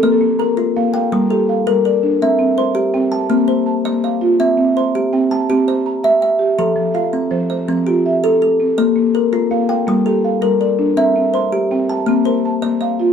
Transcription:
<<
  \new Staff \with { instrumentName = "Kalimba" } { \time 12/8 \key c \mixolydian \tempo 4. = 110 << { <a' d''>4 bes'4. g''4 a'4. bes'4 | e''4 c''4. a''4 c''4. d''4 | e''4 c''4. a''4 d''4. e''4 | a'4 f'4. d''4 g'4. a'4 |
d''4 bes'4. g''4 a'4. bes'4 | e''4 c''4. a''4 c''4. d''4 | } \\ { bes4 r8 f'4 r8 g4 r8 bes'4 r8 | c'4 r8 g'4 r8 bes4 r8 d''4 r8 | c'4 r8 g'4 r8 g'4 r8 e''4 r8 | f4 r8 c'4 r8 c'4 r8 a'4 r8 |
bes4 r8 f'4 r8 g4 r8 bes'4 r8 | c'4 r8 g'4 r8 bes4 r8 d''4 r8 | } >> }
  \new Staff \with { instrumentName = "Marimba" } { \time 12/8 \key c \mixolydian << { <a' bes'>16 a'8 r16 bes''4 f''8 f''4 g'8 f''4 d''4~ | d''8 r8 c'''4 g''8 g''4. a''4 f''4~ | f''8 r8 c'''4 g''8 g''4 c''8 bes''4 g''4~ | g''8 r8 f''4 c''8 c''4 f'8 e''4. r8 |
r2 f''8 f''4 g'8 f''4 d''4~ | d''8 r8 c'''4 g''8 g''4 bes'8 a''4 f''4 | } \\ { c'8 bes4 r8 bes4 bes8 r4 g4 d'8~ | d'8 c'4 r8 c'4 c'8 r4 bes4 f'8~ | f'8 c'4 r8 c'4 c'4 r8 e''4 g'8~ | g'8 f4 r8 f4 f4 r8 a'4 c'8~ |
c'8 bes4 r8 bes4 bes8 r4 g4 d'8~ | d'8 c'4 r8 c'4 c'8 r4 bes4 f'8 | } >> }
>>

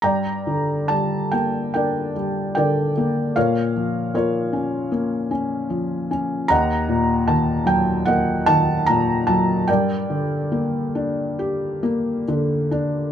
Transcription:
<<
  \new Staff \with { instrumentName = "Felt piano" } { \time 4/4 \key ees \lydian \tempo 4 = 75 << { bes''4 a''8 g''8 g''4 g''4 | f''4 des''2~ des''8 r8 | bes''4 a''8 g''8 ges''8 a''8 bes''8 a''8 | g''2. r4 | } \\ { <d'' g''>2 <bes' d''>4 <bes' d''>4 | <bes' des''>4 <f' bes'>2~ <f' bes'>8 r8 | <ees'' ges''>2 <bes' ees''>2 | <bes' d''>2. r4 | } >> }
  \new Staff \with { instrumentName = "Felt piano" } { \clef bass \time 4/4 \key ees \lydian g,8 d8 g8 bes8 d'8 g8 d8 bes8 | bes,8 f8 bes8 des'8 bes8 des'8 f8 des'8 | ees,8 bes,8 ees8 ges8 bes8 ees8 bes,8 ges8 | g,8 d8 bes8 d'8 g'8 bes8 d8 d'8 | }
>>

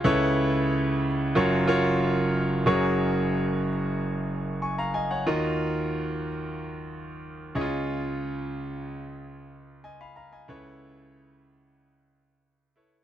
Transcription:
<<
  \new Staff \with { instrumentName = "Grand piano" } { \time 4/4 \key fis \major \tempo 4 = 92 << { r1 | r2. <gis'' cis'''>16 <eis'' ais''>16 <dis'' gis''>16 <cis'' fis''>16~ | <cis'' fis''>16 r2. r8. | r2. <dis'' gis''>16 <eis'' b''>16 <eis'' ais''>16 <dis'' gis''>16~ |
<dis'' gis''>16 r2. r8. | } \\ { <e' a' b' cis''>4. r8 <eis' fis' ais' cis''>8 <eis' fis' ais' cis''>4 r8 | <fis' gis' ais' cis''>4. r2 r8 | <eis' fis' ais' dis''>4. r2 <e' eis' gis' cis'' dis''>8~ | <e' eis' gis' cis'' dis''>4 r2. |
<e' a' b' cis''>4. r2 <e' a' b' cis''>8 | } >> }
  \new Staff \with { instrumentName = "Grand piano" } { \clef bass \time 4/4 \key fis \major <cis, cis>2 <fis,, fis,>2 | <fis,, fis,>1 | <dis, dis>2.~ <dis, dis>8 <cis, cis>8~ | <cis, cis>2.~ <cis, cis>8 r8 |
<cis, cis>1 | }
>>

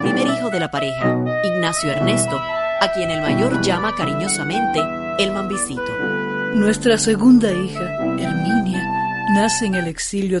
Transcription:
<<
  \new Staff \with { instrumentName = "Violin section" } { \time 4/4 \key e \minor \tempo 4 = 121 r1 | r8 b''8 a''8 g''8 g''4 b''4 | r1 | r1 |
r1 | }
  \new Staff \with { instrumentName = "Bandoneon" } { \time 4/4 \key e \minor d''8 e''8 fis''8 e''8 dis''8 dis''4 e''8~ | e''2. b'8 d''8 | e''8 fis''8 g''8 e''4. d''8 b'8~ | b'4. r4. d''8 e''8~ |
e''8 g''8 g''8 a''2 g''8 | }
  \new Staff \with { instrumentName = "Grand piano" } { \clef bass \time 4/4 \key e \minor <b,, b, e g b g'>8 r4. <b,, b, dis fis b fis'>8 r4 r32 cis,32 d,32 dis,32 | <b, e g>8 r2 <b, e g>8 <b, e g>8 r8 | <e, d e g b e'>1 | <d, d g b f'>1 |
<c, c g b e'>1 | }
  \new Staff \with { instrumentName = "Double bass" } { \clef bass \time 4/4 \key e \minor b,,8 r4. b,,8 r4 d,8 | e,8 r2 e,8 e,8 r8 | e,1 | d,1 |
c,1 | }
>>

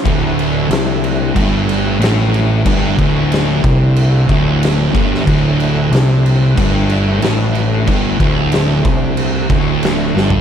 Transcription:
<<
  \new Staff \with { instrumentName = "Tonewheel organ" } { \time 4/4 \key c \mixolydian \tempo 4 = 92 <d a e'>1~ | <d a e'>1~ | <d a e'>1~ | <d a e'>1 | }
  \new Staff \with { instrumentName = "Distorted electric guitar" } { \clef bass \time 4/4 \key c \mixolydian d,4 c4 g,4 a,4 | g,8 d,4 c4 d,4 g,8 | d,4 c4 g,4 a,4 | g,8 d,4 c4 d,4 g,8 | }
  \new Staff \with { instrumentName = "Distorted electric guitar" } { \clef bass \time 4/4 \key c \mixolydian d,4 c4 g,4 a,4 | g,8 d,4 c4 d,4 g,8 | d,4 c4 g,4 a,4 | g,8 d,4 c4 d,4 g,8 | }
  \new Staff \with { instrumentName = "Picked electric bass" } { \clef bass \time 4/4 \key c \mixolydian d,,4 c,4 g,,4 a,,4 | g,,8 d,,4 c,4 d,,4 g,,8 | d,,4 c,4 g,,4 a,,4 | g,,8 d,,4 c,4 d,,4 g,,8 | }
  \new DrumStaff \with { instrumentName = "Drums" } \drummode { \time 4/4 <cymc bd>8 cymc8 <cymc sn>8 cymc8 <cymc bd>8 cymc8 <cymc sn>8 cymc8 | <cymc bd>8 <cymc bd>8 <cymc sn>8 <cymc bd>8 cymc8 <cymc bd>8 <cymc sn>8 <cymc bd>16 sn16 | <cymc bd>8 cymc8 <cymc sn>8 cymc8 <cymc bd>8 cymc8 <cymc sn>8 cymc8 | <cymc bd>8 <cymc bd>8 <cymc sn>8 <cymc bd>8 cymc8 <cymc bd>8 <cymc sn>8 sn16 tomfh16 | }
>>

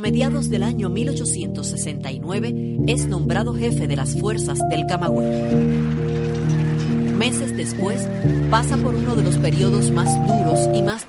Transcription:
<<
  \new Staff \with { instrumentName = "Upright piano" } { \time 6/8 \key ees \major \tempo 4. = 44 r2. | r2 f''8 d''8 | r2. | r2 g''16 f''16 d''8 | }
  \new Staff \with { instrumentName = "Upright piano" } { \clef bass \time 6/8 \key ees \major ees,8 bes,8 ees8 g4 bes,8 | d,8 bes,8 d8 f4 bes,8 | ees,8 bes,8 ees8 bes,4 g8 | d,8 bes,8 d8 bes,4 f8 | }
>>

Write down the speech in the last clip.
mediados del año 1869 es nombrado jefe de las fuerzas del Camagüey. Meses después, pasa por uno de los periodos más duros y más